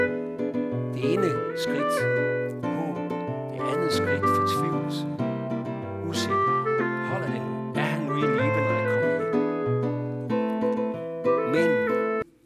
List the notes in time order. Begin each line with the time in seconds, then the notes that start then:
Already playing: B3 D4 G#4
0.08 E3
0.38 B3 D4 G#4
0.54 B3 D4 G#4
0.71 B2
1.00 B3 D4 G#4
1.16 A4
1.35 E3
1.50 B4
1.66 B3 D4 G#4
1.78 D5
1.98 B2 B4
2.16 B3 D4 G#4
2.63 F3 C4 D4 A4
2.95 C4 D4 A4
3.10 C4 D4 A4
3.27 C3
3.58 C4 D4 G4 A4
3.72 A4
3.91 G2 F3 B3 D4
4.06 B4
4.22 F3 B3 D4 G4
4.55 D3
4.72 F3 B3 D4
5.18 C3 G3 A#3 E4
5.50 G3 A#3 E4
5.65 G3 A#3 E4
5.82 G2
6.13 G3 A#3 E4 F4
6.29 G4
6.46 C3 A3 C4 F4
6.65 A4
6.78 A3 C4 F4
7.10 C3
7.26 A3 C4 F4
7.74 D3 A3 C4 F4
8.07 G4
8.21 A3 C4 F4 A4
8.38 A2 C5
8.69 A3 C4 F4
8.85 B4
9.02 E3 B3 D4 G#4
9.18 A4
9.32 B3 D4 G#4
9.66 B2
9.83 B3 D4 G#4
10.30 A3 C4 E4 B4
10.61 C4 E4 B4
10.76 C4 E4 B4
10.94 E3
11.24 C4 E4 G4 B4
11.37 A4
11.55 A3 B4
11.87 C4 E4 A4 B4